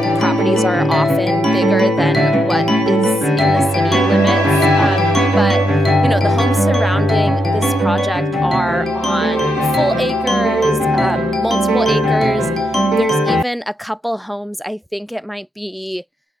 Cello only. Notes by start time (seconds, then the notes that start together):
0.03 E3
0.20 A3
0.38 G3
0.56 A3
0.74 D3
0.91 D3
1.09 C#3
1.26 E3
1.44 A3
1.61 G3
1.79 A3
1.98 D3
2.16 D3
2.33 C#3
2.50 E3
2.68 A3
2.86 G3
3.04 A3
3.22 D3
3.40 D3
3.57 C#3
3.75 E3
3.92 B3
4.10 G3
4.27 B3
4.45 D3
4.62 D3
4.79 C#3
4.97 E3
5.14 B3
5.32 G3
5.50 B3
5.68 D3
5.86 D3
6.03 C#3
6.21 E3
6.38 B3
6.56 G3
6.74 B3
6.91 D3
7.09 D3
7.26 C#3
7.44 E3
7.61 B3
7.80 G3
7.97 B3
8.15 D3
8.33 D3
8.51 C3
8.69 E3
9.05 G3
9.23 A3
9.40 D3
9.57 D3
9.75 C3
9.93 E3
10.28 G3
10.45 A3
10.63 D3
10.81 D3
10.98 C3
11.16 E3
11.50 G3
11.68 A3
11.87 D3
12.04 D3
12.22 C3
12.39 E3
12.75 G3
12.92 A3
13.10 D3
13.27 E3